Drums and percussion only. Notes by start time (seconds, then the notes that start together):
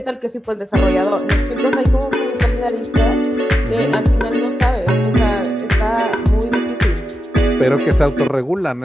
0.75 kick, shaker
0.90 shaker
1.03 shaker
1.18 shaker
1.30 kick, clap, shaker
1.46 shaker
1.58 shaker
1.73 cross-stick, shaker
1.85 kick, shaker
2.01 shaker
2.13 cross-stick, shaker
2.28 shaker
2.41 kick, clap, shaker
2.56 shaker
2.68 shaker
2.83 shaker
2.96 kick, shaker
3.11 shaker
3.23 shaker
3.39 shaker
3.51 kick, clap, shaker
3.66 shaker
3.79 shaker
3.93 cross-stick, shaker
4.06 kick, shaker
4.21 cross-stick, shaker
4.34 shaker
4.49 shaker
4.61 kick, clap, shaker
4.76 shaker
4.88 cross-stick, shaker
5.04 shaker
5.16 kick, shaker
5.31 shaker
5.43 shaker
5.59 shaker
5.71 kick, clap, shaker
5.86 shaker
5.98 shaker
6.13 cross-stick, shaker
6.26 kick, shaker
6.41 shaker
6.53 cross-stick, shaker
6.68 shaker
6.81 kick, clap, shaker
6.96 shaker
7.09 shaker
7.24 shaker
7.36 kick, shaker
7.51 shaker
7.64 shaker
7.79 shaker
7.91 kick, shaker
8.06 shaker
8.19 shaker